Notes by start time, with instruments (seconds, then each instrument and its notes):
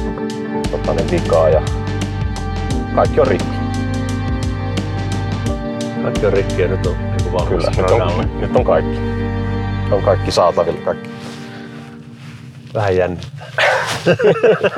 Already playing: string section D3 G3 A3 G4, reed electric piano A3 D4 G4 A4, synth texture A3 A5
0.30 closed hi-hat
0.45 reed electric piano A3 D4
0.51 reed electric piano G4 A4
0.64 fingered electric bass G1, snare, closed hi-hat
0.84 snare
0.98 snare, closed hi-hat
1.08 snare, closed hi-hat
1.18 snare, closed hi-hat
1.25 snare, closed hi-hat
1.33 closed hi-hat
1.52 kick
1.67 kick, closed hi-hat
1.87 snare
2.01 snare, closed hi-hat
2.21 kick
2.36 fingered electric bass F1, closed hi-hat
2.56 snare
2.69 fingered electric bass G1, string section A#2 D#3 C4, reed electric piano C4 D#4 G4, kick, closed hi-hat
2.73 reed electric piano A#3
3.05 kick, closed hi-hat
3.21 reed electric piano C4 D#4
3.25 reed electric piano G4, snare
3.30 reed electric piano A#3
3.39 snare, closed hi-hat
3.74 closed hi-hat
3.94 closed hi-hat
4.09 closed hi-hat
4.28 kick
4.43 kick, closed hi-hat
4.77 snare, closed hi-hat
4.97 snare
5.12 snare, closed hi-hat
5.32 snare
5.45 string section D3 G3, reed electric piano A#3 D4 G4, kick, closed hi-hat
5.49 reed electric piano D5
5.81 closed hi-hat
5.96 reed electric piano A#3 D4
6.03 reed electric piano G4 D5
6.15 fingered electric bass G1, snare, closed hi-hat
6.36 snare
6.50 closed hi-hat
6.84 kick, closed hi-hat
7.19 kick, closed hi-hat
7.39 kick, closed hi-hat
7.54 fingered electric bass G1
7.73 kick, closed hi-hat
7.88 closed hi-hat
8.09 snare
8.16 reed electric piano A#3
8.21 fingered electric bass G1, string section D3 G3 A#3 G4, reed electric piano D4, kick
8.26 reed electric piano G4
8.30 reed electric piano A#4
8.51 reed electric piano A#3
8.56 fingered electric bass G1, reed electric piano D4, kick
8.60 reed electric piano G4
8.65 reed electric piano A#4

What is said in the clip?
tota niin, vikaa ja kaikki on rikki. Kaikki on rikki ja nyt on niinku valmis Kyllä, nyt on, nyt on kaikki. Nyt on kaikki saatavilla, kaikki. Vähän jännittää.